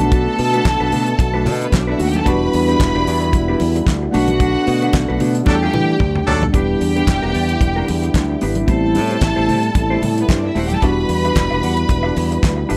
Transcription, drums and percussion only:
0.01 high conga medium
0.12 kick loud
0.12 closed hi-hat soft
0.12 muted conga medium
0.39 open hi-hat medium
0.54 closed hi-hat soft
0.65 kick loud
0.65 snare loud
0.65 clap loud
0.65 closed hi-hat medium
0.65 high conga medium
0.92 open hi-hat medium
0.92 low conga medium
1.06 closed hi-hat soft
1.19 kick loud
1.19 closed hi-hat medium
1.19 muted conga medium
1.46 open hi-hat medium
1.46 muted conga medium
1.46 low conga medium
1.61 closed hi-hat soft
1.72 kick loud
1.72 snare loud
1.72 clap medium
1.72 closed hi-hat medium
1.72 high conga medium
1.99 open hi-hat medium
2.14 closed hi-hat soft
2.14 high conga medium
2.26 kick medium
2.26 closed hi-hat medium
2.26 muted conga medium
2.53 open hi-hat medium
2.69 closed hi-hat soft
2.80 kick loud
2.80 snare loud
2.80 clap medium
2.80 closed hi-hat medium
2.80 high conga medium
3.07 open hi-hat medium
3.07 muted conga soft
3.21 closed hi-hat soft
3.33 kick loud
3.33 closed hi-hat medium
3.33 muted conga medium
3.60 open hi-hat medium
3.60 muted conga medium
3.76 closed hi-hat soft
3.87 kick loud
3.87 snare loud
3.87 clap medium
3.87 closed hi-hat medium
3.87 high conga medium
4.14 open hi-hat medium
4.28 closed hi-hat soft
4.28 high conga medium
4.40 kick loud
4.40 closed hi-hat medium
4.40 muted conga medium
4.67 open hi-hat medium
4.82 closed hi-hat soft
4.93 kick loud
4.93 snare loud
4.93 clap loud
4.93 closed hi-hat medium
4.93 high conga medium
5.20 open hi-hat medium
5.20 muted conga soft
5.20 low conga medium
5.35 closed hi-hat soft
5.46 kick loud
5.46 snare medium
5.46 muted conga medium
5.73 high tom medium
5.73 muted conga medium
5.73 low conga medium
6.00 kick medium
6.00 mid tom medium
6.00 high conga medium
6.16 mid tom medium
6.28 floor tom medium
6.42 floor tom medium
6.42 high conga medium
6.54 kick medium
6.54 closed hi-hat medium
6.54 muted conga medium
6.81 open hi-hat medium
6.97 closed hi-hat soft
7.07 kick medium
7.07 snare loud
7.07 clap medium
7.07 closed hi-hat soft
7.07 high conga medium
7.35 open hi-hat medium
7.49 closed hi-hat soft
7.61 kick loud
7.61 closed hi-hat medium
7.61 muted conga medium
7.88 open hi-hat medium
7.88 muted conga medium
8.03 closed hi-hat soft
8.14 kick loud
8.14 snare loud
8.14 clap medium
8.14 closed hi-hat medium
8.14 high conga medium
8.41 open hi-hat medium
8.55 closed hi-hat medium
8.55 high conga medium
8.68 kick medium
8.68 closed hi-hat soft
8.68 muted conga medium
8.95 open hi-hat medium
9.11 closed hi-hat soft
9.21 kick loud
9.21 snare loud
9.21 clap medium
9.21 closed hi-hat medium
9.21 high conga medium
9.49 open hi-hat medium
9.49 muted conga soft
9.49 low conga medium
9.63 closed hi-hat soft
9.75 kick medium
9.75 closed hi-hat medium
9.75 muted conga medium
10.03 open hi-hat medium
10.03 muted conga medium
10.03 low conga medium
10.18 closed hi-hat soft
10.29 kick loud
10.29 snare loud
10.29 clap medium
10.29 closed hi-hat medium
10.29 high conga medium
10.56 open hi-hat medium
10.70 closed hi-hat medium
10.70 high conga medium
10.82 kick medium
10.82 closed hi-hat medium
10.82 muted conga medium
11.09 open hi-hat medium
11.25 closed hi-hat soft
11.35 kick medium
11.35 snare loud
11.35 clap loud
11.35 closed hi-hat medium
11.35 high conga medium
11.63 open hi-hat medium
11.63 muted conga soft
11.77 closed hi-hat soft
11.89 kick loud
11.89 closed hi-hat medium
11.89 muted conga medium
12.16 open hi-hat medium
12.16 muted conga soft
12.32 closed hi-hat soft
12.43 kick loud
12.43 snare loud
12.43 clap medium
12.43 closed hi-hat medium
12.43 high conga medium
12.70 open hi-hat medium

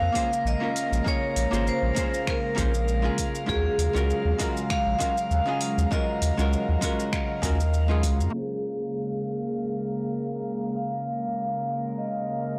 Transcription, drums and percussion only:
0.15 kick medium
0.15 open hi-hat medium
0.15 shaker medium
0.33 shaker soft
0.47 shaker soft
0.76 open hi-hat medium
0.76 shaker medium
0.93 shaker soft
1.06 kick loud
1.06 shaker soft
1.36 open hi-hat medium
1.36 shaker medium
1.53 shaker soft
1.67 shaker soft
1.96 kick loud
1.96 open hi-hat medium
1.96 shaker medium
2.14 shaker soft
2.27 finger snap medium
2.27 kick loud
2.27 shaker soft
2.58 kick medium
2.58 open hi-hat medium
2.58 shaker medium
2.74 shaker soft
2.88 shaker soft
3.18 kick medium
3.18 open hi-hat medium
3.18 shaker medium
3.35 shaker soft
3.49 kick loud
3.49 shaker soft
3.79 open hi-hat medium
3.79 shaker medium
3.96 shaker soft
4.10 shaker soft
4.39 kick medium
4.39 open hi-hat medium
4.39 shaker medium
4.57 shaker soft
4.70 finger snap medium
4.70 kick loud
4.70 shaker soft
5.00 kick medium
5.00 open hi-hat medium
5.00 shaker medium
5.18 shaker soft
5.31 shaker soft
5.61 open hi-hat medium
5.61 shaker medium
5.78 shaker soft
5.92 kick loud
5.92 shaker soft
6.22 open hi-hat medium
6.22 shaker medium
6.39 shaker soft
6.53 shaker soft
6.82 kick medium
6.82 open hi-hat loud
6.82 shaker medium
7.00 shaker soft
7.13 finger snap medium
7.13 kick loud
7.13 shaker soft
7.43 kick loud
7.43 open hi-hat medium
7.43 shaker medium
7.60 shaker soft
7.74 shaker soft
8.03 kick medium
8.03 open hi-hat medium
8.03 shaker medium
8.21 shaker soft

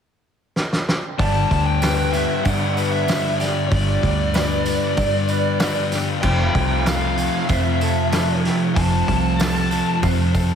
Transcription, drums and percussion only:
0.56 snare medium
0.73 snare medium
0.89 snare medium
1.19 kick loud
1.19 open hi-hat medium
1.51 kick medium
1.51 open hi-hat medium
1.82 snare loud
1.82 open hi-hat medium
1.82 tambourine medium
2.13 open hi-hat medium
2.13 tambourine medium
2.45 kick loud
2.45 open hi-hat medium
2.45 tambourine medium
2.77 open hi-hat medium
2.77 tambourine medium
3.08 snare loud
3.08 open hi-hat medium
3.08 tambourine medium
3.40 snare soft
3.40 open hi-hat medium
3.40 tambourine medium
3.71 kick loud
3.71 open hi-hat medium
4.03 kick medium
4.03 open hi-hat medium
4.34 snare loud
4.34 open hi-hat medium
4.34 tambourine medium
4.66 open hi-hat medium
4.66 tambourine medium
4.97 kick loud
4.97 open hi-hat medium
4.97 tambourine medium
5.28 open hi-hat soft
5.28 tambourine medium
5.60 snare loud
5.60 open hi-hat medium
5.60 tambourine medium
5.92 snare soft
5.92 open hi-hat medium
5.92 tambourine medium
6.23 kick loud
6.23 crash loud
6.55 kick medium
6.55 open hi-hat medium
6.86 snare loud
6.86 open hi-hat medium
6.86 tambourine loud
7.17 open hi-hat medium
7.17 tambourine medium
7.49 kick loud
7.49 open hi-hat medium
7.49 tambourine medium
7.81 open hi-hat medium
7.81 tambourine medium
8.12 snare loud
8.12 open hi-hat medium
8.12 tambourine medium
8.45 snare soft
8.45 open hi-hat medium
8.76 kick loud
8.76 open hi-hat medium
8.76 tambourine soft
9.08 kick medium
9.08 open hi-hat medium
9.40 snare loud
9.40 open hi-hat medium
9.40 tambourine medium
9.71 open hi-hat medium
9.71 tambourine medium
10.03 kick loud
10.03 open hi-hat medium
10.03 tambourine medium
10.35 kick medium
10.35 open hi-hat medium
10.35 tambourine medium

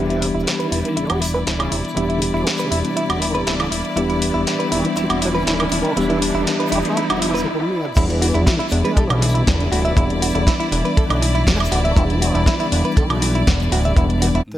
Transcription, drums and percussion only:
0.10 closed hi-hat soft
0.22 open hi-hat loud
0.47 snare loud
0.47 closed hi-hat medium
0.60 closed hi-hat soft
0.72 open hi-hat medium
0.85 closed hi-hat soft
0.97 closed hi-hat medium
1.10 closed hi-hat medium
1.10 high woodblock medium
1.22 open hi-hat loud
1.47 snare loud
1.47 closed hi-hat medium
1.60 closed hi-hat soft
1.60 high woodblock medium
1.72 open hi-hat medium
1.85 closed hi-hat soft
1.97 closed hi-hat medium
2.10 closed hi-hat soft
2.22 open hi-hat loud
2.47 snare loud
2.47 closed hi-hat medium
2.60 closed hi-hat soft
2.72 open hi-hat medium
2.85 closed hi-hat medium
2.97 closed hi-hat medium
3.10 closed hi-hat medium
3.10 high woodblock medium
3.22 open hi-hat loud
3.35 closed hi-hat soft
3.47 snare loud
3.47 closed hi-hat medium
3.60 closed hi-hat soft
3.60 high woodblock medium
3.72 open hi-hat medium
3.85 closed hi-hat soft
3.97 closed hi-hat medium
4.10 closed hi-hat soft
4.22 open hi-hat loud
4.47 snare loud
4.47 closed hi-hat medium
4.60 closed hi-hat soft
4.72 open hi-hat medium
4.85 closed hi-hat soft
4.97 closed hi-hat medium
5.10 closed hi-hat soft
5.10 high woodblock medium
5.22 open hi-hat loud
5.47 snare loud
5.47 closed hi-hat medium
5.60 closed hi-hat soft
5.60 high woodblock medium
5.72 open hi-hat medium
5.85 closed hi-hat soft
5.97 closed hi-hat medium
6.10 closed hi-hat soft
6.22 open hi-hat loud
6.47 snare loud
6.47 closed hi-hat medium
6.60 closed hi-hat soft
6.72 open hi-hat loud
6.85 closed hi-hat soft
6.97 closed hi-hat medium
7.10 closed hi-hat medium
7.10 high woodblock medium
7.22 open hi-hat loud
7.35 closed hi-hat soft
7.47 high tom medium
7.60 high tom medium
7.85 mid tom medium
7.97 kick loud
7.97 closed hi-hat medium
7.97 crash loud
8.10 closed hi-hat soft
8.22 open hi-hat loud
8.35 closed hi-hat soft
8.47 kick loud
8.47 snare loud
8.47 closed hi-hat medium
8.60 closed hi-hat soft
8.72 open hi-hat medium
8.85 closed hi-hat soft
8.97 kick loud
8.97 closed hi-hat medium
9.10 closed hi-hat soft
9.10 high woodblock medium
9.22 open hi-hat loud
9.35 closed hi-hat soft
9.47 kick loud
9.47 snare loud
9.47 closed hi-hat medium
9.60 closed hi-hat soft
9.72 open hi-hat medium
9.85 closed hi-hat soft
9.97 kick loud
9.97 closed hi-hat medium
10.10 closed hi-hat soft
10.22 open hi-hat loud
10.35 closed hi-hat soft
10.47 kick loud
10.47 snare loud
10.47 closed hi-hat medium
10.60 closed hi-hat soft
10.72 open hi-hat loud
10.85 closed hi-hat soft
10.97 kick loud
10.97 closed hi-hat medium
11.10 closed hi-hat soft
11.10 high woodblock medium
11.22 open hi-hat loud
11.35 closed hi-hat soft
11.47 kick loud
11.47 snare loud
11.47 closed hi-hat medium
11.60 closed hi-hat soft
11.60 high woodblock medium
11.72 open hi-hat loud
11.85 closed hi-hat soft
11.97 kick loud
11.97 closed hi-hat medium
12.10 closed hi-hat soft
12.22 open hi-hat loud
12.35 closed hi-hat soft
12.46 kick loud
12.46 snare loud
12.46 closed hi-hat medium
12.60 closed hi-hat soft
12.72 open hi-hat loud
12.85 closed hi-hat soft
12.97 kick loud
12.97 closed hi-hat medium
13.10 closed hi-hat soft
13.10 high woodblock medium
13.22 open hi-hat loud
13.35 closed hi-hat soft
13.47 kick loud
13.47 snare loud
13.47 closed hi-hat medium
13.60 closed hi-hat soft
13.72 open hi-hat loud
13.85 closed hi-hat soft
13.97 kick loud
13.97 closed hi-hat medium
14.10 closed hi-hat soft
14.22 open hi-hat loud
14.35 closed hi-hat soft

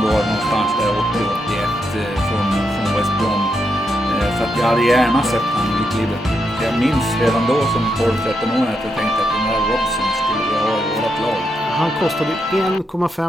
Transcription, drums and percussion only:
0.11 kick loud
0.11 crash medium
0.45 closed hi-hat medium
0.79 closed hi-hat medium
1.14 snare loud
1.14 closed hi-hat medium
1.48 closed hi-hat medium
1.82 closed hi-hat medium
2.16 kick loud
2.16 closed hi-hat medium
2.51 closed hi-hat medium
2.85 closed hi-hat medium
3.19 snare loud
3.19 closed hi-hat medium
3.53 closed hi-hat medium
3.87 closed hi-hat medium
4.21 kick loud
4.21 closed hi-hat medium
4.55 closed hi-hat medium
4.89 closed hi-hat medium
5.23 snare loud
5.23 closed hi-hat medium
5.57 closed hi-hat medium
5.91 closed hi-hat medium
6.25 kick loud
6.25 closed hi-hat medium
6.59 closed hi-hat medium
6.93 kick medium
6.93 closed hi-hat medium
7.27 snare loud
7.27 closed hi-hat medium
7.61 closed hi-hat medium
7.96 closed hi-hat medium

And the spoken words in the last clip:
då någonstans där 80-81 eh, från, från West Brom. Eh, För att jag hade gärna sett han i mitt Liverpool. För jag minns redan då som 12-13 år att jag tänkte att den där Robson skulle vi ha i vårat lag. Han kostade ju 1,5